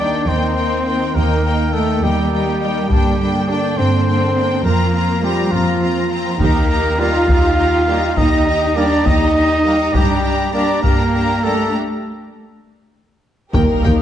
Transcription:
Already playing: D#2 D#3 A#3 D#4
0.00 D4 D5 G5
0.26 D#2 A#3 C4 D#4 C5 G5
0.56 A#3 D#4 G5
0.85 A#3 D#4 G5
1.15 D#2 A#3 D#4 A#4 G5
1.43 A#3 D#4 G5
1.73 A3 A#3 D#4 A4 G5
2.01 D#2 G3 A#3 D#4 G4 G5
2.31 A#3 D#4 G5
2.61 A#3 D#4 G5
2.89 G2 G3 A#3 D4 G4 G5, taiko
2.94 D3
3.20 A#3 D4 G5
3.49 A#3 D4 D5 G5
3.77 G2 A#3 C4 D4 C5 G5
4.07 A#3 D4 G5
4.36 A#3 D4 G5
4.64 F2 F3 A#3 C4 F4 A#4 A#5
4.94 C4 F4 A#5
5.23 G3 C4 F4 G4 A#5
5.51 F2 F3 C4 F4 A#5
5.83 C4 F4 A#5
6.10 C4 F4 A#5
6.39 D#2 A#3 D#4 G4 A#4 A#5, taiko
6.69 D#4 G4 A#5
6.99 G3 A#3 D#4 F4 G4 F5 A#5
7.29 D#2 D#4 G4 A#5, taiko
7.58 D#4 G4 A#5
7.87 G3 A#3 D#4 G4 A#5
8.17 D#2 D#4 G4 D#5 A#5, taiko
8.47 D#4 G4 A#5
8.75 G3 A#3 D4 D#4 G4 D5 A#5
9.06 D#2 D#4 G4 D#5 A#5, taiko
9.35 D#4 G4 A#5
9.64 G3 A#3 D#4 G4 A#5
9.93 G2 G3 D4 G4 A#5, taiko
10.23 D4 G4 A#5
10.53 G3 A#3 D4 G4 D5 A#5
10.82 G2 A#3 D4 G4 A#4 A#5, taiko
11.12 D4 G4 A#5
11.44 G3 A3 A#3 D4 G4 A4 A#5
13.53 D#2 G3 A#3 D#4 G4 A#4 G5, taiko, impact
13.83 D#2 G4 A#4 G5

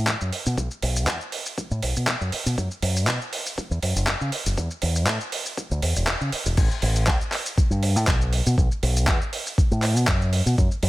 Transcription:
Already playing: A2
0.07 kick, clap, shaker
0.21 F#2, shaker
0.32 open hi-hat
0.46 B2, shaker
0.57 B1, kick, shaker
0.71 shaker
0.82 B1, open hi-hat
0.96 shaker
1.07 E2, kick, clap, shaker
1.21 shaker
1.32 open hi-hat
1.46 shaker
1.58 kick, shaker
1.71 A2, shaker
1.82 B1, open hi-hat
1.97 B2, shaker
2.07 kick, clap, shaker
2.21 F#2, shaker
2.32 muted fingered electric bass stroke, open hi-hat
2.46 B2, shaker
2.58 F#2, kick, shaker
2.71 shaker
2.82 F#2, open hi-hat
2.96 shaker
3.07 B2, kick, clap, shaker
3.21 shaker
3.33 open hi-hat
3.46 shaker
3.58 muted fingered electric bass stroke, kick, shaker
3.71 E2, shaker
3.83 F#2, open hi-hat
3.96 F#1, shaker
4.07 kick, clap, shaker
4.21 C#3, shaker
4.32 open hi-hat
4.46 F#1, shaker
4.57 E2, kick, shaker
4.71 shaker
4.82 E2, open hi-hat
4.96 shaker
5.07 A2, kick, clap, shaker
5.21 shaker
5.32 open hi-hat
5.46 shaker
5.57 kick, shaker
5.71 D2, shaker
5.82 E2, open hi-hat
5.96 E1, shaker
6.07 kick, clap, shaker
6.21 C#3, shaker
6.32 muted fingered electric bass stroke, open hi-hat
6.46 E1, shaker
6.57 A1, kick, crash, shaker
6.71 shaker
6.82 A1, open hi-hat
6.96 shaker
7.07 C#2, kick, clap, shaker
7.21 shaker
7.32 clap, open hi-hat
7.46 shaker
7.57 muted fingered electric bass stroke, kick, shaker
7.70 G2, shaker
7.83 open hi-hat
7.96 A2, shaker
8.07 B1, kick, clap, shaker
8.21 shaker
8.33 open hi-hat
8.46 B2, shaker
8.58 B1, kick, shaker
8.72 shaker
8.83 B1, open hi-hat
8.96 shaker
9.07 E2, kick, clap, shaker
9.22 shaker
9.33 open hi-hat
9.47 shaker
9.58 kick, shaker
9.71 A2, shaker
9.82 clap, open hi-hat
9.96 B2, shaker
10.07 F#2, kick, clap, shaker
10.21 shaker
10.33 open hi-hat
10.46 B2, shaker
10.58 F#2, kick, shaker
10.72 shaker
10.83 F#2, open hi-hat

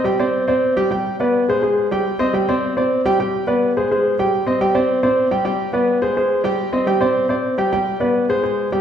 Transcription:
0.04 G3 G4 G5
0.19 C4 C5 D5
0.48 C4 C5 D5
0.76 G3 G4 G5
0.91 G3 G4 G5
1.20 B3 B4 D5
1.49 G#3 G#4 C5
1.62 G#3 G#4 C5
1.91 G3 G4 G5
2.19 C4 C5 D#5
2.34 G3 G4 G5
2.49 C4 C5 D5
2.77 C4 C5 D5
3.05 G3 G4 G5
3.19 G3 G4 G5
3.47 B3 B4 D5
3.77 G#3 G#4 C5
3.91 G#3 G#4 C5
4.19 G3 G4 G5
4.47 C4 C5 D#5
4.61 G3 G4 G5
4.75 C4 C5 D5
5.03 C4 C5 D5
5.31 G3 G4 G5
5.45 G3 G4 G5
5.73 B3 B4 D5
6.02 G#3 G#4 C5
6.17 G#3 G#4 C5
6.44 G3 G4 G5
6.73 C4 C5 D#5
6.87 G3 G4 G5
7.01 C4 C5 D5
7.29 C4 C5 D5
7.58 G3 G4 G5
7.72 G3 G4 G5
8.00 B3 B4 D5
8.29 G#3 G#4 C5
8.43 G#3 G#4 C5
8.72 G3 G4 G5

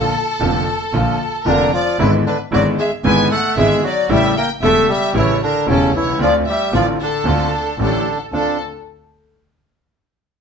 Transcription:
Already playing: A4
0.40 F1 F2 D3 F3 A#3 F4
0.93 A#1 A#2 D3 F3 A#3 F4
1.46 F1 F2 D3 F3 A#3 D4 F4 A#4
1.73 F3 F4 D5
1.99 G#1 G#2 D3 E3 G#3 B3 E4 B4
2.26 D3 D4 B4
2.51 G#1 G#2 D3 F#3 G#3 B3 E4 F#4 D5
2.79 G#3 G#4 E5
3.04 G#1 G#2 D3 G#3 B3 E4 B4 G#5
3.31 A3 A4 F#5
3.56 G#1 G#2 D3 G#3 B3 E4 G#4 E5
3.84 F#3 F#4 D5
4.09 A1 A2 C#3 G3 A3 E4 G4 E5
4.37 A#3 A#4 G5
4.61 E1 E2 C#3 G3 A3 E4 A4 E5
4.89 G3 G4 E5
5.14 A1 A2 C#3 E3 G3 A3 E4 C#5
5.43 D3 D4 A#4
5.66 E1 E2 C#3 G3 A3 C#4 E4 A4
5.94 C2 E3 E4 C#5
6.01 B1
6.07 C2
6.13 C#2
6.19 D2 D3 F3 A3 C4 F4 D5
6.48 G3 G4 E5
6.72 A1 A2 D3 F3 A3 C4 F4 D5
7.00 D3 D4 A4
7.25 D2 D3 A3 C4 F4
7.78 A1 A2 D3 E3 A3 C#4 G4 A4
7.82 D4
8.32 D2 C4 D4 F4 A4

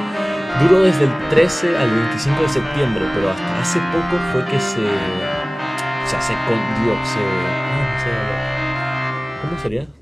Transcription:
0.13 G2 G3 D#4 D#5
0.47 F2 F3 F5
0.83 D#2 D#3 G5
1.00 D2 D3
1.19 D#2 D#3 C4 D#5
1.55 D4
1.73 D#4
1.90 F4
2.26 C2 C3 D#4 G5
2.63 D2 D3 D4
2.99 D#2 D#3 C4
3.18 D#4
3.36 F2 F3 D4 F5
3.54 G5
3.71 C4 G#5
3.90 G5
4.08 G4 F5
4.27 D#5
4.45 G2 G3 F4 D5
4.83 C2 C3 D#4
5.20 D2 D3 D4
5.39 C4
5.57 C2 C3 D#4 C5
5.76 F4
5.93 G4
6.13 F4
6.31 D#4
6.49 D4
6.68 C4
6.87 D4
7.06 D#4
7.25 F4
7.43 D#4
7.61 D4
7.81 C4
8.36 D4
8.55 D#4
8.74 F4
8.93 G4

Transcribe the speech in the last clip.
duró desde el 13 al 25 de septiembre, pero hasta hace poco fue que se... O sea, se... Dio, se ay, no sé hablar. ¿Cómo sería?